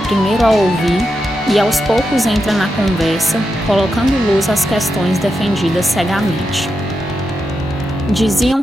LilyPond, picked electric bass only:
\new Staff \with { instrumentName = "Picked electric bass" } { \clef bass \time 4/4 \key fis \phrygian \tempo 4 = 108 g,,4 g,,8 e,8 d,4 d,8 d8 | g,,8 g,,8 g,,8 gis,,8 a,,8 a,,8 a,,8 g,,8 | fis,,1~ | fis,,1 | }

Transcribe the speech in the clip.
primeiro a ouvir e aos poucos entra na conversa, colocando luz às questões defendidas cegamente. Diziam